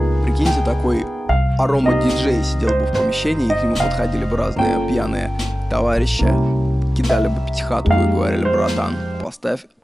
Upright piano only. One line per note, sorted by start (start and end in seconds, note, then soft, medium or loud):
0.00 1.29 A#3 medium
0.00 1.29 B3 soft
0.00 1.29 D#4 soft
0.00 1.30 F4 medium
0.00 0.48 G#4 medium
0.46 1.24 G5 medium
1.29 1.86 F5 medium
1.83 4.55 A#3 soft
1.83 4.58 C4 soft
1.83 4.59 D#4 soft
1.83 2.70 D#5 medium
1.89 4.60 G4 medium
2.67 2.92 C5 medium
2.95 3.51 C5 medium
3.50 3.77 D#5 medium
3.80 4.62 F5 medium
4.56 6.17 A#3 soft
4.56 6.21 C#4 soft
4.56 6.23 F4 soft
4.56 7.00 G5 medium
4.61 6.24 A4 soft
6.19 7.84 A#3 soft
6.19 7.86 C#4 soft
6.25 7.88 E4 soft
6.30 7.90 G4 medium
7.09 7.91 E5 medium
7.85 9.24 G#3 soft
7.85 9.24 A#3 soft
7.91 9.24 D#4 soft
7.91 8.40 F5 medium
7.96 9.24 G4 soft
8.45 9.24 C5 medium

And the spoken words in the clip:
Прикиньте, такой арома-диджей сидел бы в помещении, и к нему подходили бы разные пьяные товарищи, кидали бы пятихатку и говорили, братан, поставь